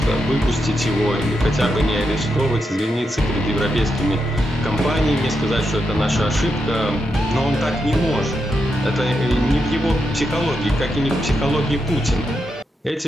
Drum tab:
CC |----------------|----------------|x-x-x-x-x-x-x-x-|x-x-x-x-x-x-x-x-|
RD |x-x-x-x-x-x-x-x-|x-x-x-x-x-x-----|----------------|----------------|
SD |--------o-------|--------o---o---|--------o--o----|--------o--o----|
T2 |----------------|--------------o-|----------------|----------------|
FT |----------------|---------------o|----------------|----------------|
BD |o-o----o-o------|o--o--o--o------|o---o---o--o---o|o-o---o--o---o--|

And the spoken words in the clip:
выпустить его или хотя бы не арестовывать, извиниться перед европейскими компаниями, сказать, что это наша ошибка. Но он так не может. Это не в его психологии, как и не в психологии Путина. Эти